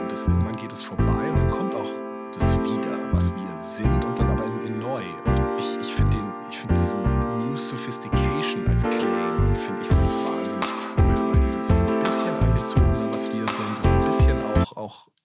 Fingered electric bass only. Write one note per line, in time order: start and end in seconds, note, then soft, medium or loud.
0.27 0.40 F2 medium
0.99 1.12 A1 medium
1.35 1.47 F1 medium
2.42 2.55 F1 medium
3.13 3.26 F2 medium
3.85 3.97 C2 medium
4.20 4.33 C2 medium
5.28 5.40 C2 medium
5.99 6.11 G1 loud
6.70 6.83 F2 medium
7.06 7.19 C2 medium
8.13 8.26 C2 medium
8.67 8.79 A#1 medium
9.38 9.51 G1 medium
9.91 10.04 F1 loud
10.98 11.11 F1 medium
11.70 11.83 F2 loud
12.41 12.54 A1 medium
12.77 12.90 F1 loud
13.84 13.97 F1 medium
14.56 14.65 F2 loud